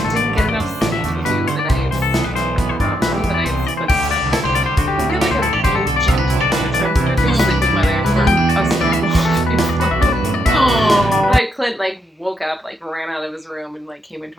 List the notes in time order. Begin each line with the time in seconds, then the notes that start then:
Already playing: D3 A3
0.04 A1 A4
0.16 D3 D5, closed hi-hat
0.37 A3 B4, kick, closed hi-hat
0.49 D5
0.59 F#2 D4 C5, closed hi-hat
0.81 A1 D3 D5, snare, closed hi-hat
0.92 E5
1.04 E2 A3, closed hi-hat
1.15 C5
1.25 G2 B2 B4, closed hi-hat
1.47 D3 C5, closed hi-hat
1.59 D5
1.69 C2 C3 C5, kick, closed hi-hat
1.91 C2 E3 C5, snare, closed hi-hat
2.02 A4
2.14 B3, snare, closed hi-hat
2.24 B1 B4
2.34 E3 C5, snare, closed hi-hat
2.58 B3 B4, kick, closed hi-hat
2.69 C5
2.80 G2 C4 D5, kick, closed hi-hat
3.00 B1 E3 B4, snare, closed hi-hat
3.13 G4
3.23 E2 B3, kick, closed hi-hat
3.34 D5
3.44 C2 C3 C5, closed hi-hat
3.67 E3 D5, closed hi-hat
3.77 C5
3.88 D2 D3 G4 G5, kick, crash
4.11 G4 D5, closed hi-hat
4.23 C2
4.33 E4 A4, snare, closed hi-hat
4.44 C2 G4 C5
4.55 G3 D5, closed hi-hat
4.66 C5
4.77 D3 F#4, kick, closed hi-hat
4.88 G4
4.98 D2 A2, closed hi-hat
5.10 A4
5.21 G4, snare, closed hi-hat
5.31 D2 C5
5.42 E4 A4, closed hi-hat
5.53 A1 G4 D5
5.64 D3 G4 C5, kick, closed hi-hat
5.75 A4
5.86 B1 A4, closed hi-hat
5.96 D5
6.07 C2 C3 B3 E5, kick, closed hi-hat
6.18 D4 B4
6.30 E4, closed hi-hat
6.40 B1 F#4 D5
6.52 D4 B4, snare, closed hi-hat
6.61 B1
6.74 E3 D5, closed hi-hat
6.85 B4
6.95 C3 E4, kick, closed hi-hat
7.07 D5
7.17 C2 G2 B4, kick, snare, closed hi-hat
7.28 C5
7.39 B3 B4, snare, closed hi-hat
7.50 C2 D4
7.62 E4 D5, snare, closed hi-hat
7.72 G2
7.83 C3 D4 E5, kick, closed hi-hat
8.05 C2 E4 B4, snare, closed hi-hat
8.16 B4
8.26 E2 B3 G5, kick, closed hi-hat
8.37 D4
8.48 F#4 D5, closed hi-hat
8.60 D2
8.71 B3 B4, snare, closed hi-hat
8.81 D2 D4 D5
8.92 E3 E5, closed hi-hat
9.03 D5
9.15 E3 F#4, kick, closed hi-hat
9.25 A4
9.36 E2 B2, closed hi-hat
9.47 B4
9.59 D4, snare, closed hi-hat
9.69 E2 D5
9.80 F#4 B4, closed hi-hat
9.91 B1 E5
10.01 G2 D5, kick, snare, closed hi-hat
10.12 B4
10.23 F#2 A2, closed hi-hat
10.34 D5
10.46 B1 B2 D3 A3 D4 F#4 E5, kick, closed hi-hat
10.56 B4
10.68 F#4, snare, closed hi-hat
10.78 A1 D5
10.90 D4 B4, snare, closed hi-hat
11.00 A1
11.12 D3 D5, closed hi-hat
11.23 B4
11.33 B2 E4, kick, closed hi-hat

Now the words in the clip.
Didn't get enough sleep a few of the nights. Um, one of the nights Clint was up at because we had like a little gentle thunderstorm, perfect Mm. sleeping weather for us normal people. Oh. But Clint like woke up, like ran out of his room and like came into